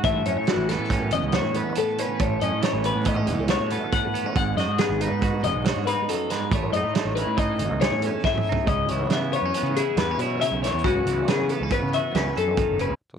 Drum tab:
HH |x--x--x--x--x--x--x--x--x--x--|x--x--x--x--x--x--x--x--x--x--|x--x--x--x--x--x--x--x--x--x--|x--x--x--x--x--x--x--x--------|
SD |------o--o--o-----o-----------|------o-----------o-----------|---o--o-----------o--------o--|------o-----------o-----o-----|
T2 |------------------------------|------------------------------|------------------------------|--------------------------o---|
FT |------------------------------|------------------------------|------------------------------|----------------------------o-|
BD |o-----------o-----------------|o-----------o-----------o-----|o-----------o-----------------|o-----------o-----------o-----|

HH |x--x--x--x--x--x--x--x--x--x--|x--x--x--x--x--x--x--x--x--x--|
SD |------o-----------o--------o--|------o-----------o-----------|
T2 |------------------------------|------------------------------|
FT |------------------------------|------------------------------|
BD |o-----------------------------|o-----------o-----------o-----|